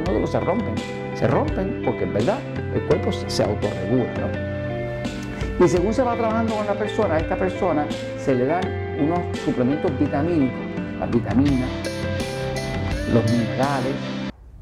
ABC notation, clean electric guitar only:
X:1
M:4/4
L:1/8
Q:1/4=84
K:C
V:1 name="Clean electric guitar"
E E G G D E C2 | F F G G D F D2 | E E G G D E C2 | F F G G D E D2 |
E E G G D E C2 |]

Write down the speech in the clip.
nódulos se rompen. Se rompen porque en verdad el cuerpo se autorregula, ¿no? Y según se va trabajando con la persona, a esta persona se le dan unos suplementos vitamínicos, las vitaminas, los minerales,